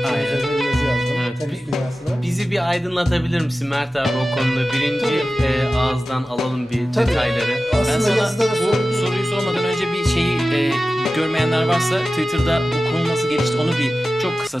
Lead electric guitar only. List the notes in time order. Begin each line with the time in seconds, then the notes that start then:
0.09 B4
0.43 A4
0.61 B4
4.05 D5
4.37 B4
4.70 B4
5.04 A4
5.22 G#4
7.08 C#5
7.41 B4
7.73 A4
8.08 B4
8.41 A4
9.07 G#4
9.57 A4
9.73 G#4
10.39 E4
10.72 F#4
11.05 G#4
11.38 A4
11.72 F#4
12.05 G#4
12.73 A4
12.89 G#4
13.06 A4
13.72 B4
14.06 A4
14.23 G#4